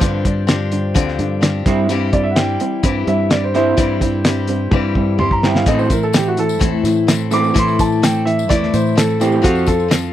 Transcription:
Already playing: C5
0.00 G2 D3 F3 C4 D4 G4, kick, closed hi-hat
0.25 G2 D3 F3 C4 D4 G4, kick, closed hi-hat
0.47 G2 D3 F3 C4 D4 G4, snare, closed hi-hat
0.72 G2 D3, closed hi-hat
0.94 D2 G2 D3 F3 C4 D4 G4, kick, closed hi-hat
1.08 snare
1.19 G2 D3, closed hi-hat
1.41 G2 D3 F3 C4 D4 G4, snare, closed hi-hat
1.66 G2 G3 C4 E4 G4, kick, snare, closed hi-hat
1.89 G2 E3 G3 C4 E4 G4, closed hi-hat
2.13 G3 C4 D5, kick, closed hi-hat
2.23 E5
2.31 F#5
2.36 G3 C4 E4 G4 G5, snare, closed hi-hat
2.60 G3 C4, closed hi-hat
2.83 G2 E3 G3 C4 E4 G4, kick, closed hi-hat
3.07 G2 G3 C4 E5, closed hi-hat
3.30 G3 C4 E4 G4 D5, snare, closed hi-hat
3.44 C5
3.54 G3 C4 E4 G4 C5, snare, closed hi-hat
3.77 G2 E3 G3 C4 E4 G4, kick, closed hi-hat
4.01 G3 C4 E4 G4, kick, closed hi-hat
4.25 G3 C4 E4 G4, snare, closed hi-hat
4.48 G3 C4, closed hi-hat
4.71 G2 E3 G3 C4 E4 G4, kick, high tom
4.95 G2 G3 C4, kick
5.18 G3 C4 E4 G4 C6, mid tom
5.31 A#5, kick
5.43 G3 C4 E4 G4 G5, snare
5.55 F5, snare
5.66 A2 E3 A3 C4 E4 A4 D#5, kick, closed hi-hat
5.79 C5, tambourine
5.90 A2 E3 A3 C4 E4 A4 A#4, kick, closed hi-hat, tambourine
6.03 A4, tambourine
6.13 A2 E3 A3 C4 E4 G4 A4, snare, closed hi-hat, tambourine
6.28 F#4
6.37 A2 E3 A4, closed hi-hat, tambourine
6.49 tambourine
6.59 E2 A2 E3 A3 C4 E4 A4, kick, closed hi-hat
6.83 A2 E3, snare, closed hi-hat, tambourine
6.97 tambourine
7.07 A2 E3 A3 C4 E4 A4, snare, closed hi-hat, tambourine
7.30 A2 E3 A3 C4 E4 A4 D6, closed hi-hat, tambourine
7.44 tambourine
7.54 A2 E3 A3 C4 E4 A4, kick, closed hi-hat
7.59 C6
7.68 tambourine
7.79 A2 E3 A5, kick, closed hi-hat, tambourine
7.92 tambourine
8.02 A2 E3 A3 C4 E4 A4 G5, snare, closed hi-hat, tambourine
8.25 A2 E3 E5, closed hi-hat, tambourine
8.39 tambourine
8.49 E2 A2 E3 A3 C4 E4 A4 D5, kick, closed hi-hat
8.63 snare
8.73 A2 E3 C5, closed hi-hat, tambourine
8.87 tambourine
8.95 A2 E3 A3 C4 E4 A4, snare, closed hi-hat, tambourine
9.10 tambourine
9.20 A2 E3 A3 C4 E4 G4 A4, closed hi-hat, tambourine
9.32 tambourine
9.42 F2 F3 C4 F4 F#4 A4, kick, closed hi-hat
9.55 tambourine
9.66 F3 C4 A4, kick, closed hi-hat, tambourine
9.79 tambourine
9.88 F3 C4 F4 A4, snare, closed hi-hat, tambourine

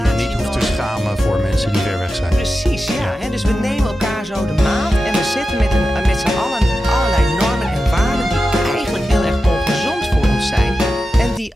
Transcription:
0.04 A#1 A#3 C#4 F4 C#5 F5, kick, closed hi-hat
0.38 C#2 A#3 C#4 F4 C5 D#5, closed hi-hat
0.61 A#3 C#4 F4 C#5, finger snap, snare, closed hi-hat
0.80 snare
0.95 C2 A#3 C#4 F4 C#5, closed hi-hat
1.18 A#1 A#3 C#4 F4 C#5, kick, closed hi-hat
1.51 G#1 A#3 C#4 F4 C5, kick, closed hi-hat
1.65 F5
1.74 A#3 C#4 F4 C#5, finger snap, snare, closed hi-hat
1.92 muted upright bass stroke
2.08 A#1 A#3 C#4 F4 C#5 D#5, snare, closed hi-hat
2.31 F#1 A#3 C#4 F#4 C#5, kick, closed hi-hat
2.65 A#1 A#3 C#4 F#4 G#4, kick, closed hi-hat
2.88 A#3 C#4 F#4 C#5, finger snap, snare, closed hi-hat
3.22 G#1 A#3 C#4 F#4 C5 C#5, closed hi-hat
3.44 G#1 G#3 C4 D#4 C5, kick, closed hi-hat
3.78 F#1 G#3 C4 D#4 C5, kick, closed hi-hat
4.01 G#3 C4 D#4 G#4, finger snap, snare, closed hi-hat
4.35 G#1 G#3 C4 D#4 C5 D#5, closed hi-hat
4.47 C2
4.58 C#2 F4 G#4 C#5 F5, kick, crash
4.91 F2 F4 G#4 C#5 D#5 G#5, kick, ride
5.13 F4 G#4 C5 C#5 D#5, finger snap, snare, ride
5.47 D#2 F4 G#4 C#5, ride
5.60 kick
5.70 C#2 F4 G#4 C#5 G#5, kick, ride
6.05 C2 F4 G#4 C#5, kick, ride
6.26 F4 G#4 C#5 A#5, finger snap, snare, ride
6.61 A#1 F4 A#4 C5, kick, ride
6.69 G#1 C#5
6.83 A#1 F4 A#4 C#5 A#5, ride
7.18 C#2 F4 A#4 C#5, kick, ride
7.29 C#4 F4 A#4
7.40 C2 F4 A#4 C#5, finger snap, snare, ride
7.67 F#5
7.73 F4 A#4 C#5 F5, ride
7.86 A#1, kick, snare
7.97 F1 F4 G#4 C5, kick, ride
8.30 F#1 C4 F4 G#4 C5, ride
8.53 F4 G#4 C5, finger snap, snare, ride
8.86 F1 F4 G#4 A#4 D#5, open hi-hat, ride
8.99 C2
9.10 C#2 F4 G#4 C#5 F5, kick, hi-hat pedal, ride
9.43 F2 F4 G#4 C#5 G#5, kick, ride
9.67 F4 G#4 C#5, finger snap, snare, ride
9.85 snare
10.00 D#2 F4 G#4 D#5, ride
10.12 kick
10.22 C#2 F4 G#4 C5 G#5, kick, ride
10.57 C2 F4 G#4 A#4, kick, ride
10.79 F4 G#4 C#5 A#5, finger snap, snare, ride
11.13 A#1 F4 A#4 C5, kick, snare, open hi-hat, ride
11.20 C#5
11.25 G#1
11.34 A#5

